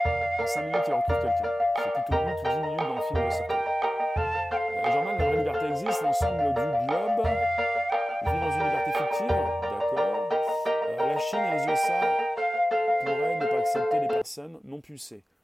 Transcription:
Already playing: F5
0.05 A#4 D5 F5, bombo rim, bombo low
0.21 D5 F5
0.38 A#4 D5 F5
0.56 D5 F5
0.73 A#4 D5 F5, bombo rim
0.91 D5 F5
1.08 A#4 D5 F5, bombo low
1.26 D5 F5, bombo rim
1.43 A#4 D5 F5
1.60 D5 F5
1.76 A#4 D5 F5, bombo rim
1.95 D5 F5
2.11 G4 A#4 D#5 G5 A#5, bombo rim, bombo low
2.27 A#4 D#5 A#5
2.45 G4 A#4 D#5 G5 A#5, bombo rim
2.63 A#4 D#5 A#5
2.79 A#4 D#5 G5 A#5, bombo rim
2.97 A#4 D#5 A#5
3.13 G4 A#4 D#5 F5 G5 A#5, bombo low
3.31 A#4 D#5 A#5
3.48 G4 A#4 D#5 G5 A#5, bombo rim
3.66 A#4 D#5 A#5
3.82 G4 A#4 D#5 G5 A#5, bombo rim
3.99 A#4 D#5 A#5
4.16 A4 C5 F5 A5, bombo rim, bombo low
4.34 C5 F5
4.51 A4 C5 F5 G5, bombo rim
4.57 F5
4.68 C5 F5
4.84 A4 C5 F5, bombo rim
5.03 C5 F5
5.18 A4 C5 F5, bombo low
5.36 C5 F5
5.52 A4 C5 F5, bombo rim
5.70 C5 F5
5.86 A4 C5 F5, bombo rim
6.04 C5 F5
6.21 A#4 D5 F5, bombo rim, bombo low
6.39 D5 F5
6.55 A#4 D5 F5, bombo rim
6.73 D5 F5
6.89 A#4 D5 F5, bombo rim
7.07 D5 F5
7.24 A#4 D5 F5, bombo low
7.41 D5 F5
7.58 A#4 D5 F5, bombo rim
7.75 D5 F5
7.89 A#4 D5 F5 G5, bombo rim
8.09 D5 F5
8.23 A#4 D5 G5 A#5, bombo low
8.42 A#4 D5 A#5, bombo rim
8.59 G4 A#4 D5 G5 A#5
8.76 A#4 D5 A#5
8.94 G4 A#4 D5 G5 A#5, bombo rim
9.11 A#4 D5 A#5
9.28 G4 A#4 D5 G5 A#5, bombo low
9.45 A#4 D5 A#5
9.62 A#4 D5 G5 A#5, bombo rim
9.80 A#4 D5 A#5
9.97 G4 A#4 D5 G5 A#5
10.14 A#4 D5 A#5
10.31 G4 A#4 D#5 G5 A#5
10.48 A#4 D#5 A#5
10.65 G4 A#4 D#5 G5 A#5
10.82 A#4 D#5 A#5
10.98 A#4 D#5 G5 A#5
11.16 A#4 D#5 A#5
11.33 G4 A#4 D#5 F5 G5 A#5
11.51 A#4 D#5 A#5
11.68 G4 A#4 D#5 G5 A#5
11.84 A#4 D#5 A#5
12.01 G4 A#4 D#5 G5 A#5
12.19 A#4 D#5 A#5
12.37 A4 C5 F5
12.54 C5 F5
12.71 A4 C5 F5
12.88 C5 F5
13.06 A4 C5 F5
13.23 C5 F5
13.40 A4 C5 F5
13.57 C5 F5
13.75 A4 C5 F5
13.91 C5 F5
14.09 A4 C5 F5

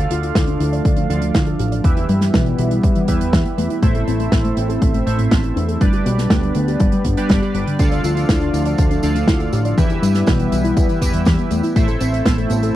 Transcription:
Already playing: D3 F3 A3 D4 F4 A4 D5 F5
0.00 D5
0.10 D2 F4, closed hi-hat
0.23 F4, closed hi-hat
0.35 D2 E4, kick, snare, closed hi-hat
0.47 D4, closed hi-hat
0.60 D2 E4, closed hi-hat
0.73 D5, closed hi-hat
0.85 D2 D4, kick, closed hi-hat
0.96 D4, closed hi-hat
1.10 D2 D3 D4 F4 A4 D5 F5, closed hi-hat
1.22 D3, closed hi-hat
1.34 D2 E4, kick, snare, closed hi-hat
1.47 A4, closed hi-hat
1.59 A1 G4, closed hi-hat
1.72 D5, closed hi-hat
1.84 E2 E3 G3 B3 E4 G4 B4 E5, kick, closed hi-hat
1.97 E4, closed hi-hat
2.09 G2 G3, closed hi-hat
2.21 G3, snare, closed hi-hat
2.34 B1 E3, kick, snare, closed hi-hat
2.46 E3, closed hi-hat
2.58 B1 E3, closed hi-hat
2.71 E4, closed hi-hat
2.83 E2 E3, kick, closed hi-hat
2.95 E3, closed hi-hat
3.08 E2 E3 E4 G4 B4 E5, kick, closed hi-hat
3.21 E2, closed hi-hat
3.33 E2 E3, kick, snare, closed hi-hat
3.45 B3, closed hi-hat
3.58 E2 A3, closed hi-hat
3.70 E4, closed hi-hat
3.82 A1 A3 C4 E4 A4 C5 E5, kick, closed hi-hat
3.95 A4, closed hi-hat
4.07 A1 C4, closed hi-hat
4.20 C4, closed hi-hat
4.32 A1 B3, kick, snare, closed hi-hat
4.44 A3, closed hi-hat
4.57 A1 B3, closed hi-hat
4.69 A4, closed hi-hat
4.82 A1 A3, kick, closed hi-hat
4.94 A3, closed hi-hat
5.06 A1 A3 E4 A4 C5 E5, closed hi-hat
5.19 A2, closed hi-hat
5.31 A1 B3, kick, snare, closed hi-hat
5.44 E4, closed hi-hat
5.56 E2 D4, closed hi-hat
5.68 A4, closed hi-hat
5.81 G1 G3 B3 D4 G4 B4 D5, kick, closed hi-hat
5.93 G4, closed hi-hat
6.06 B1 B3, closed hi-hat
6.18 B3, snare, closed hi-hat
6.30 D2 A3, kick, snare, closed hi-hat
6.43 G3, closed hi-hat
6.55 D2 A3, closed hi-hat
6.68 G4, closed hi-hat
6.80 G1 G3, kick, closed hi-hat
6.92 G3, closed hi-hat
7.04 G1 B3, kick, closed hi-hat
7.17 G3 D4 G4 B4 D5, closed hi-hat
7.29 G1 G3, kick, snare, closed hi-hat
7.42 G3 D4 G4 B4 D5, closed hi-hat
7.54 G1 G2, closed hi-hat
7.67 D3, closed hi-hat
7.79 D2 D3 F3 A3 D4 F4 A4 D5 F5, kick, closed hi-hat, tambourine
7.91 D5, closed hi-hat, tambourine
8.04 D2 F4, closed hi-hat, tambourine
8.16 F4, closed hi-hat, tambourine
8.29 D2 E4, kick, snare, closed hi-hat, tambourine
8.41 D4, closed hi-hat, tambourine
8.54 D2 E4, closed hi-hat, tambourine
8.65 D5, closed hi-hat, tambourine
8.78 D2 D4, kick, closed hi-hat, tambourine
8.91 D4, closed hi-hat, tambourine
9.03 D2 D3 D4 F4 A4 D5 F5, closed hi-hat, tambourine
9.15 D3, closed hi-hat, tambourine
9.28 D2 E4, kick, snare, closed hi-hat, tambourine
9.40 A4, closed hi-hat, tambourine
9.53 A1 G4, closed hi-hat, tambourine
9.65 D5, closed hi-hat, tambourine
9.77 E2 E3 G3 B3 E4 G4 B4 E5, kick, closed hi-hat, tambourine
9.90 E4, closed hi-hat, tambourine
10.02 G2 G3, closed hi-hat, tambourine
10.14 G3, snare, closed hi-hat, tambourine
10.26 B1 E3, kick, snare, closed hi-hat, tambourine
10.39 E3, closed hi-hat, tambourine
10.52 B1 E3, closed hi-hat, tambourine
10.64 E4, closed hi-hat, tambourine
10.77 E2 E3, kick, closed hi-hat, tambourine
10.89 E3, closed hi-hat, tambourine
11.01 E2 E3 E4 G4 B4 E5, kick, closed hi-hat, tambourine
11.13 E2, closed hi-hat, tambourine
11.25 E2 E3, kick, snare, closed hi-hat, tambourine
11.38 B3, closed hi-hat, tambourine
11.51 E2 A3, closed hi-hat, tambourine
11.63 E4, closed hi-hat, tambourine
11.76 A1 A3 C4 E4 A4 C5 E5, kick, closed hi-hat, tambourine
11.88 A4, closed hi-hat, tambourine
12.00 A1 C4, closed hi-hat, tambourine
12.13 C4, closed hi-hat, tambourine
12.25 A1 B3, kick, snare, closed hi-hat, tambourine
12.38 A3, closed hi-hat, tambourine
12.50 A1 B3, closed hi-hat, tambourine
12.63 A4, closed hi-hat, tambourine

